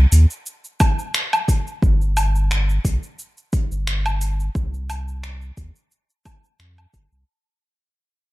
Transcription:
0.12 0.26 D#2 loud
0.12 open hi-hat medium
0.12 cabasa medium
0.30 cabasa soft
0.46 cabasa soft
0.64 cabasa soft
0.80 kick loud
0.80 open hi-hat medium
0.80 cabasa medium
0.80 low woodblock medium
0.99 cabasa soft
1.14 finger snap medium
1.14 cabasa soft
1.33 cabasa soft
1.33 low woodblock medium
1.48 kick medium
1.48 open hi-hat medium
1.48 cabasa medium
1.67 cabasa soft
1.82 2.79 G1 loud
1.82 kick loud
1.82 cabasa soft
2.01 cabasa soft
2.17 open hi-hat medium
2.17 cabasa medium
2.17 low woodblock medium
2.35 cabasa soft
2.51 finger snap medium
2.51 cabasa soft
2.69 cabasa soft
2.85 2.99 B1 medium
2.85 kick medium
2.85 open hi-hat loud
2.85 cabasa medium
3.03 cabasa soft
3.19 cabasa soft
3.37 cabasa soft
3.53 kick loud
3.53 open hi-hat medium
3.53 cabasa medium
3.71 4.49 G1 medium
3.71 cabasa soft
3.87 finger snap loud
3.87 cabasa soft
4.06 cabasa soft
4.06 low woodblock medium
4.21 open hi-hat medium
4.21 cabasa medium
4.40 cabasa soft
4.55 5.52 C2 loud
4.55 kick loud
4.55 cabasa soft
4.74 cabasa soft
4.90 open hi-hat medium
4.90 cabasa medium
4.90 low woodblock medium
5.08 cabasa soft
5.23 finger snap loud
5.23 cabasa soft
5.42 cabasa soft
5.57 5.72 D#2 medium
5.57 kick medium
5.57 open hi-hat medium
5.57 cabasa medium
5.76 cabasa soft
5.91 cabasa soft
6.10 cabasa soft
6.25 kick loud
6.25 open hi-hat loud
6.25 cabasa medium
6.25 low woodblock medium
6.44 cabasa soft
6.59 6.86 F2 loud
6.59 finger snap loud
6.59 cabasa soft
6.78 cabasa soft
6.78 low woodblock medium
6.94 7.08 G1 loud
6.94 kick medium
6.94 open hi-hat loud
6.94 cabasa medium
7.12 7.24 C2 medium
7.12 cabasa soft

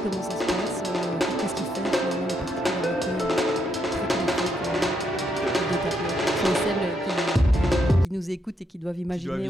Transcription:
0.00 0.11 D4 medium
0.00 0.11 E4 medium
0.00 0.11 G4 medium
0.00 0.11 A4 medium
0.00 riser medium
0.12 0.65 D4 medium
0.12 0.65 E4 medium
0.12 0.65 G4 medium
0.12 0.65 A4 medium
0.12 kick loud
0.12 closed hi-hat medium
0.30 closed hi-hat medium
0.40 snare medium
0.48 snare loud
0.48 closed hi-hat medium
0.59 snare soft
0.67 1.19 D4 medium
0.67 1.20 E4 medium
0.67 1.20 G4 medium
0.67 1.20 A4 medium
0.67 kick loud
0.67 closed hi-hat medium
0.77 kick medium
0.85 closed hi-hat medium
0.95 snare medium
1.03 closed hi-hat medium
1.13 kick medium
1.21 1.28 D4 medium
1.21 1.28 E4 medium
1.21 1.28 G4 medium
1.21 1.28 A4 loud
1.21 snare loud
1.21 closed hi-hat medium
1.31 1.55 D4 loud
1.31 1.55 E4 medium
1.31 1.55 G4 medium
1.31 1.55 A4 loud
1.31 closed hi-hat soft
1.39 snare soft
1.39 closed hi-hat medium
1.49 closed hi-hat soft
1.57 2.09 C4 medium
1.57 2.09 E4 medium
1.57 2.09 F4 medium
1.57 2.09 A4 medium
1.57 kick loud
1.57 closed hi-hat medium
1.75 closed hi-hat medium
1.85 snare soft
1.93 2.10 C5 medium
1.93 snare loud
1.93 closed hi-hat medium
2.11 3.00 C4 medium
2.11 3.00 E4 medium
2.11 3.00 F4 medium
2.11 3.00 A4 medium
2.11 closed hi-hat medium
2.29 closed hi-hat medium
2.39 kick medium
2.47 closed hi-hat medium
2.57 kick medium
2.65 snare loud
2.65 closed hi-hat medium
2.83 3.06 C5 medium
2.83 kick medium
2.83 closed hi-hat medium
3.02 3.54 C4 medium
3.02 3.54 E4 medium
3.02 3.54 F4 medium
3.02 3.54 A4 medium
3.02 kick loud
3.02 closed hi-hat medium
3.20 3.56 A4 medium
3.20 closed hi-hat medium
3.30 snare medium
3.38 snare loud
3.38 closed hi-hat medium
3.48 snare soft
3.56 4.44 C4 medium
3.56 4.44 E4 medium
3.56 4.44 F4 medium
3.56 4.44 A4 medium
3.56 kick loud
3.56 closed hi-hat medium
3.66 kick medium
3.74 closed hi-hat medium
3.84 snare soft
3.92 closed hi-hat medium
4.02 kick medium
4.10 snare loud
4.10 closed hi-hat medium
4.20 closed hi-hat soft
4.28 snare loud
4.28 closed hi-hat medium
4.38 snare loud
4.38 closed hi-hat medium
4.46 4.99 D4 medium
4.46 4.99 E4 medium
4.46 4.99 G4 medium
4.46 4.99 A#4 medium
4.46 kick loud
4.46 closed hi-hat medium
4.64 closed hi-hat medium
4.74 snare soft
4.82 snare loud
4.82 closed hi-hat medium
5.01 5.89 D4 medium
5.01 5.89 E4 medium
5.01 5.89 G4 medium
5.01 5.89 A#4 medium
5.01 closed hi-hat medium
5.19 closed hi-hat medium
5.29 kick medium
5.37 closed hi-hat medium
5.47 snare soft
5.55 snare loud
5.55 closed hi-hat medium
5.73 closed hi-hat medium
5.91 6.43 D4 medium
5.91 6.43 E4 medium
5.91 6.43 G4 medium
5.91 6.43 A#4 medium
5.91 kick loud
5.91 closed hi-hat medium
6.09 closed hi-hat medium
6.19 snare medium
6.27 snare loud
6.27 closed hi-hat medium
6.37 snare soft
6.45 6.98 D4 medium
6.45 6.98 E4 medium
6.45 6.98 G4 medium
6.45 6.98 A#4 medium
6.45 snare loud
6.45 closed hi-hat medium
6.55 snare loud
6.55 closed hi-hat medium
6.99 7.07 D4 loud
6.99 7.07 E4 medium
6.99 7.07 G4 medium
6.99 7.07 A#4 loud
7.09 7.34 D4 loud
7.09 7.34 E4 medium
7.09 7.34 G4 medium
7.09 7.34 A#4 loud
7.09 snare medium
7.18 snare medium
7.28 snare medium
7.35 7.44 D2 loud
7.35 7.88 C4 medium
7.35 7.88 E4 medium
7.35 7.88 F4 medium
7.35 7.88 A4 medium
7.35 kick loud
7.35 closed hi-hat medium
7.35 impact medium
7.54 closed hi-hat medium
7.64 snare soft
7.72 7.88 C5 medium
7.72 snare loud
7.72 closed hi-hat medium
7.89 8.05 F2 medium
7.89 8.05 C4 medium
7.89 8.05 E4 medium
7.89 8.05 F4 medium
7.89 7.96 G4 medium
7.89 8.05 A4 medium
7.89 closed hi-hat medium
8.00 8.05 G4 medium

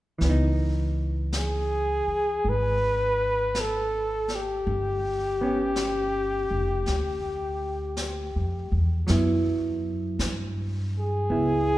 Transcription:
0.18 2.03 C#2 medium
0.18 4.64 E3 soft
0.18 brush sweep soft
0.18 snare soft
0.25 4.67 B3 soft
0.29 4.70 D#4 soft
1.32 brush sweep soft
1.32 snare soft
1.32 hi-hat pedal soft
1.37 2.50 G#4 medium
2.07 muted upright bass stroke soft
2.44 4.62 G#1 medium
2.44 brush sweep soft
2.49 3.62 B4 medium
3.55 brush sweep soft
3.55 snare soft
3.55 hi-hat pedal soft
3.60 4.37 A4 medium
4.28 snare soft
4.35 8.75 G4 medium
4.65 6.47 G1 medium
4.65 brush sweep soft
5.41 9.08 B3 soft
5.41 9.10 C#4 soft
5.76 brush sweep soft
5.76 snare soft
5.76 hi-hat pedal soft
6.51 6.85 F1 soft
6.86 8.31 D2 medium
6.86 brush sweep soft
6.86 snare soft
7.97 brush sweep soft
7.97 snare soft
7.97 hi-hat pedal soft
8.36 8.70 F2 soft
8.72 9.06 E2 medium
9.07 10.16 F#2 medium
9.07 11.77 F#3 soft
9.07 11.29 B3 soft
9.07 11.30 E4 soft
9.07 brush sweep soft
9.07 snare soft
10.19 11.26 G2 medium
10.19 brush sweep soft
10.19 snare soft
10.19 hi-hat pedal soft
10.99 11.77 G#4 medium
11.29 11.77 C#2 medium
11.29 11.77 B3 soft
11.29 11.77 E4 soft
11.29 brush sweep soft

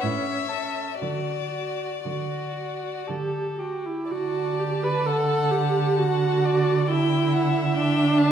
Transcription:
0.01 0.87 A2 medium
0.01 0.49 C#4 soft
0.01 0.51 C#5 medium
0.01 1.00 E5 medium
0.49 1.00 C#4 soft
0.49 0.99 A4 soft
1.00 1.91 D3 medium
1.00 1.92 F#4 soft
1.00 1.51 F#4 soft
1.00 3.05 D5 medium
1.52 2.03 F#4 soft
2.04 2.95 D3 soft
2.04 3.09 F#4 soft
2.04 2.55 F#4 soft
2.55 3.07 F#4 soft
3.08 3.98 D3 soft
3.08 3.57 G4 soft
3.08 3.60 A4 soft
3.59 3.87 F#4 medium
3.59 4.10 G4 soft
3.86 4.12 E4 medium
4.10 8.31 D3 medium
4.10 4.61 F#4 medium
4.10 5.09 D5 soft
4.10 6.86 A5 medium
4.59 4.85 G4 medium
4.83 5.08 B4 medium
5.06 5.52 A4 medium
5.06 6.00 F#5 soft
5.51 6.00 G4 medium
5.98 6.89 F#4 medium
5.98 6.46 F#5 soft
6.45 6.92 D5 medium
6.88 7.76 E4 medium
6.88 8.31 E5 medium
6.88 7.34 G5 medium
7.33 7.75 F#5 medium
7.76 8.31 D4 medium
7.76 8.20 G5 medium
8.18 8.31 A5 medium

